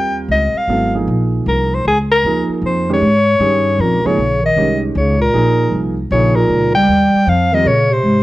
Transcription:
Already playing: upright bass D#2, grand piano G3 C4 F4 A#4, soprano saxophone G5
0.28 upright bass C#2, soprano saxophone D#5
0.54 soprano saxophone F5, muted upright bass stroke
0.68 upright bass G#1, grand piano F#3 B3 E4 A4
0.94 grand piano F3 A#3 D#4 G#4
1.07 upright bass A#1
1.46 upright bass C2, soprano saxophone A#4
1.75 soprano saxophone C5
1.85 upright bass C#2, soprano saxophone G#4
2.11 soprano saxophone A#4
2.23 upright bass D#2, grand piano F3 A#3 D#4 G#4
2.49 muted upright bass stroke
2.62 upright bass F2
2.66 soprano saxophone C5
2.89 grand piano D#3 G#3 C#4 G4
2.93 soprano saxophone C#5
3.01 upright bass G#2
3.39 upright bass G2, grand piano D#3 C#4 G4 G#4
3.78 upright bass F2, bass clarinet A#2, soprano saxophone A#4
3.93 upright bass C#2
4.04 upright bass G#1, bass clarinet C#3, grand piano F3 A#3 D#4 G#4, soprano saxophone C#5
4.18 upright bass A#1
4.42 bass clarinet D#3, soprano saxophone D#5
4.56 upright bass C2, grand piano D#3 G#3 C#4 G4
4.95 upright bass C#2, bass clarinet C#3, soprano saxophone C#5
5.20 bass clarinet A#2, soprano saxophone A#4
5.34 upright bass A#1, grand piano F3 A#3 D#4 G#4
5.72 upright bass C2
6.11 upright bass A#1, bass clarinet C#3, grand piano F3 A#3 D#4 G#4, soprano saxophone C#5
6.36 bass clarinet A#2, soprano saxophone A#4
6.49 upright bass C#2
6.75 bass clarinet G3, soprano saxophone G5
6.88 upright bass D#2
7.14 muted upright bass stroke
7.27 upright bass F2, bass clarinet F3, soprano saxophone F5
7.52 bass clarinet D#3, grand piano G3 C4 F4 A#4, soprano saxophone D#5
7.65 upright bass A#2, bass clarinet C#3, soprano saxophone C#5
7.91 bass clarinet C3, soprano saxophone C5
8.04 upright bass G#2

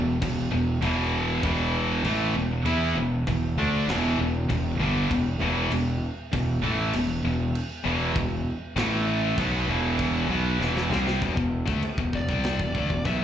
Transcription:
Already playing: fingered electric bass E1, distorted electric guitar E2 B2
0.22 fingered electric bass E1, distorted electric guitar E2 B2, kick, crash
0.52 fingered electric bass E1, distorted electric guitar E2 B2
0.82 fingered electric bass E1, distorted electric guitar E2 B2 E3, crash
1.43 fingered electric bass E1, distorted electric guitar E2 B2 E3, kick, crash
2.04 fingered electric bass A1, distorted electric guitar A2 E3 A3, crash
2.34 fingered electric bass E1, distorted electric guitar E2 B2
2.65 fingered electric bass E2, distorted electric guitar E3 B3 E4, crash
2.95 fingered electric bass E1, distorted electric guitar E2 B2
3.27 fingered electric bass E1, distorted electric guitar E2 B2, kick, crash
3.57 fingered electric bass D2, distorted electric guitar D3 A3 D4
3.88 fingered electric bass E1, distorted electric guitar E2 B2 E3, snare, crash
4.19 fingered electric bass E1, distorted electric guitar E2 B2
4.49 fingered electric bass E1, distorted electric guitar E2 B2, kick, crash
4.78 fingered electric bass G1, distorted electric guitar G2 D3 G3
5.10 fingered electric bass E1, distorted electric guitar E2 B2, kick, crash
5.41 fingered electric bass E1, distorted electric guitar E2 B2 E3
5.72 fingered electric bass E1, distorted electric guitar E2 B2, crash
6.33 fingered electric bass E1, distorted electric guitar E2 B2, kick, crash
6.63 fingered electric bass A1, distorted electric guitar A2 E3 A3
6.93 fingered electric bass E1, distorted electric guitar E2 B2, crash
7.25 fingered electric bass E1, distorted electric guitar E2 B2
7.55 crash
7.84 fingered electric bass E1, distorted electric guitar E2 B2 E3
8.16 fingered electric bass E1, distorted electric guitar E2 B2, kick, crash
8.76 fingered electric bass A1, distorted electric guitar A2 E3 A3, snare, crash
9.38 fingered electric bass B1, distorted electric guitar B2 F#3 B3, kick, crash
9.67 fingered electric bass E1, distorted electric guitar E2 B2 E3
9.99 kick, crash
10.29 fingered electric bass B1, distorted electric guitar B2 F#3 B3
10.59 fingered electric bass E1, distorted electric guitar E2 B2 E3, snare
10.77 snare
10.89 fingered electric bass C2, distorted electric guitar C3 G3 C4, snare
11.08 snare
11.21 fingered electric bass E1, distorted electric guitar E2 B2, kick, china
11.36 fingered electric bass E1, distorted electric guitar E2 B2, kick
11.66 fingered electric bass D2, distorted electric guitar D3 A3, kick
11.83 muted fingered electric bass stroke, muted distorted electric guitar stroke, china
11.98 fingered electric bass E1, distorted electric guitar E2 B2, kick
12.13 fingered electric bass E1, distorted electric guitar E2 B2, lead electric guitar D5, kick
12.29 fingered electric bass C2, distorted electric guitar C3 G3 C4, kick
12.44 snare, china
12.60 fingered electric bass E1, distorted electric guitar E2 B2, kick
12.75 fingered electric bass D2, distorted electric guitar D3 A3, kick
12.90 fingered electric bass E1, distorted electric guitar E2 B2, kick
13.05 fingered electric bass B1, distorted electric guitar B2 F#3 B3, lead electric guitar E5, kick, china

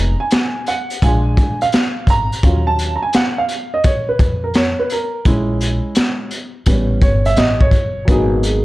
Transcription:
Already playing: upright bass F1, grand piano G#3 B3 D#4 A#5
0.20 grand piano G#5
0.31 snare, closed hi-hat
0.66 grand piano F#5, closed hi-hat
0.90 closed hi-hat
1.02 upright bass A#1, grand piano G#3 D4 F4 G#5, kick, closed hi-hat
1.37 kick, closed hi-hat
1.61 grand piano F5, closed hi-hat
1.72 snare, closed hi-hat
2.07 upright bass G#1, grand piano A#5, kick, closed hi-hat
2.32 closed hi-hat
2.43 upright bass D#2, grand piano F#3 C#4 F4, kick, closed hi-hat
2.67 grand piano A5
2.79 closed hi-hat
2.96 grand piano A#5
3.02 grand piano G#5
3.13 grand piano F#5, snare, closed hi-hat
3.38 grand piano F5
3.49 closed hi-hat
3.74 grand piano D#5
3.84 grand piano C#5, kick, closed hi-hat
4.09 grand piano B4
4.19 upright bass F2, kick, closed hi-hat
4.44 grand piano A#4
4.54 grand piano C#5, snare, closed hi-hat
4.79 grand piano B4
4.90 grand piano A#4, closed hi-hat
5.25 upright bass A#1, grand piano G#3 C#4 E4, kick, closed hi-hat
5.61 closed hi-hat
5.95 snare, closed hi-hat
6.31 closed hi-hat
6.66 upright bass A1, grand piano G3 B3 C#4, kick, closed hi-hat
7.01 upright bass G1, grand piano C#5, kick, closed hi-hat
7.25 grand piano E5, closed hi-hat
7.36 upright bass A1, grand piano D#5, snare, closed hi-hat
7.61 grand piano C#5, kick
7.71 upright bass F#1, kick, closed hi-hat
8.05 upright bass G#1, grand piano F#3 A#3 B3, kick, closed hi-hat
8.09 grand piano D#4 G#4, vibraphone F#4
8.43 vibraphone G#4, closed hi-hat

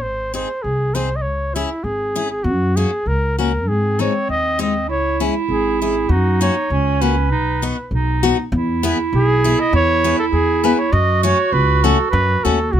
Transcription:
0.02 upright bass G#1, trumpet C5
0.34 steel-string acoustic guitar C4 D#4 G#4, trumpet C5
0.63 upright bass C2, trumpet G#4
0.94 steel-string acoustic guitar C4 D#4 G#4, trumpet C5
1.16 trumpet D#5
1.21 upright bass C#2, trumpet C#5
1.54 steel-string acoustic guitar C#4 E4 G#4, trumpet E4
1.84 upright bass G#1, trumpet G#4
2.16 steel-string acoustic guitar C#4 E4 G#4
2.31 trumpet G#4
2.44 upright bass F#2, trumpet F#4
2.76 steel-string acoustic guitar A#3 C#4 F#4, trumpet G#4
3.06 upright bass C#2, trumpet A#4
3.38 steel-string acoustic guitar A#3 C#4 F#4, trumpet A#4
3.66 upright bass G#2, clarinet C4, trumpet G#4
3.99 steel-string acoustic guitar G#3 C4 D#4, trumpet C#5
4.29 upright bass D#2, trumpet D#5
4.59 steel-string acoustic guitar G#3 C4 D#4, trumpet D#5
4.88 upright bass C#2, clarinet E4, trumpet C#5
5.20 steel-string acoustic guitar G#3 C#4 E4
5.48 upright bass G#1, trumpet G#4
5.82 steel-string acoustic guitar G#3 C#4 E4, trumpet G#4
6.09 upright bass F#2, clarinet D#4, trumpet F#4
6.41 steel-string acoustic guitar A#3 C#4 F#4, trumpet C#5
6.70 upright bass C#2, clarinet C#4
7.01 steel-string acoustic guitar A#3 C#4 F#4, trumpet B4
7.31 upright bass B1, clarinet D#4
7.62 steel-string acoustic guitar B3 D#4 F#4
7.91 upright bass B1, clarinet D#4
8.23 steel-string acoustic guitar B3 D#4 F#4
8.52 upright bass E2, clarinet E4
8.83 steel-string acoustic guitar B3 E4 G#4
9.13 upright bass B1, trumpet G#4
9.44 steel-string acoustic guitar B3 E4 G#4
9.60 trumpet D#5
9.73 upright bass E2, trumpet C#5
10.04 steel-string acoustic guitar B3 E4 G#4
10.19 trumpet A4
10.32 upright bass E2, trumpet G#4
10.64 steel-string acoustic guitar B3 E4 G#4, trumpet B4
10.78 trumpet C#5
10.92 upright bass F#2, clarinet F#4, trumpet D#5
11.23 steel-string acoustic guitar A3 C#4 F#4, trumpet C#5
11.52 upright bass C#2, trumpet B4
11.84 steel-string acoustic guitar A3 C#4 F#4, trumpet A4
12.10 upright bass F#2, trumpet B4
12.44 upright bass D#2, steel-string acoustic guitar A3 C#4 F#4, trumpet A4
12.72 upright bass C#2, trumpet F#4

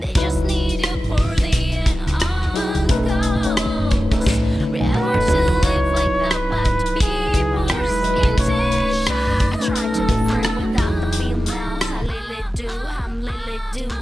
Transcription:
0.15 fingered electric bass C#2, tine electric piano F#3 D#4 E4 B4, kick, closed hi-hat
0.49 closed hi-hat
0.69 closed hi-hat
0.83 muted fingered electric bass stroke, cross-stick, closed hi-hat
1.04 fingered electric bass G#1, closed hi-hat
1.17 kick, open hi-hat
1.38 kick, closed hi-hat
1.52 fingered electric bass B1, kick, closed hi-hat
1.72 closed hi-hat
1.86 kick, closed hi-hat
2.07 fingered electric bass C#2, cross-stick, closed hi-hat
2.20 fingered electric bass D#2, cross-stick, closed hi-hat
2.42 cross-stick
2.54 tine electric piano F#3 D#4 E4 G#4, closed hi-hat
2.75 fingered electric bass C#2, closed hi-hat
2.89 fingered electric bass B1, tine electric piano A3 C#4 D#4 B4, kick, closed hi-hat
3.08 closed hi-hat
3.23 closed hi-hat
3.43 tine electric piano A3 C#4 D#4 C#5, closed hi-hat
3.57 muted fingered electric bass stroke, cross-stick, closed hi-hat
3.78 fingered electric bass F#1
3.91 kick, closed hi-hat
4.11 tine electric piano A3 C#4 D#4 A4, kick, closed hi-hat
4.20 tine electric piano B4
4.26 fingered electric bass A1, kick, snare
4.60 high tom
4.80 fingered electric bass B1, clean electric guitar F#3 D#4, tine electric piano G#5
4.94 clean electric guitar A3 F#4, flugelhorn B4, tine electric piano F#5, mid tom
5.14 clean electric guitar C#4 A4, tine electric piano D#5, mid tom
5.28 fingered electric bass C#2, tine electric piano F#3 D#4 E4 B4, floor tom
5.48 floor tom
5.63 fingered electric bass C#2, tine electric piano F#3 D#4 E4 B4, flugelhorn C#5, kick, closed hi-hat
5.96 closed hi-hat
6.18 muted fingered electric bass stroke
6.31 flugelhorn B4, muted fingered electric bass stroke, cross-stick, closed hi-hat
6.52 fingered electric bass G#1
6.65 kick, closed hi-hat
6.86 closed hi-hat
7.00 flugelhorn G#4, kick, closed hi-hat
7.34 fingered electric bass C#2, tine electric piano F#3 D#4 E4 B4, kick, closed hi-hat
7.54 clean electric guitar F#4
7.68 clean electric guitar B3 G#4, flugelhorn B4, cross-stick, closed hi-hat
7.88 clean electric guitar G#3 E4
8.02 tine electric piano F#3 E4 B4 D#5, muted fingered electric bass stroke, closed hi-hat
8.23 fingered electric bass B1, kick
8.37 fingered electric bass B1, tine electric piano A3 C#4 D#4 B4, flugelhorn C#5, kick, closed hi-hat
8.72 closed hi-hat
8.93 muted fingered electric bass stroke
9.06 flugelhorn B4, muted fingered electric bass stroke, cross-stick, closed hi-hat
9.27 fingered electric bass F#1
9.40 kick, closed hi-hat
9.60 tine electric piano A3 C#4 D#4 B4, closed hi-hat
9.76 flugelhorn A4, closed hi-hat
9.94 clean electric guitar F#3 D#4
10.09 fingered electric bass A1, tine electric piano A3 C#4 D#4 A4, clean electric guitar A3 F#4, kick, closed hi-hat
10.28 clean electric guitar B3 G#4, cross-stick
10.43 clean electric guitar C#4 A4, cross-stick, closed hi-hat
10.63 clean electric guitar A3 F#4
10.77 fingered electric bass E2, tine electric piano F#3 D#4 E4 G#4, kick, closed hi-hat
11.13 closed hi-hat
11.46 closed hi-hat
11.67 muted fingered electric bass stroke
11.81 muted fingered electric bass stroke, cross-stick, closed hi-hat
12.02 fingered electric bass B1

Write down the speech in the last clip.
They just need you for the end able to be friend without the females. I really do, I'm really do.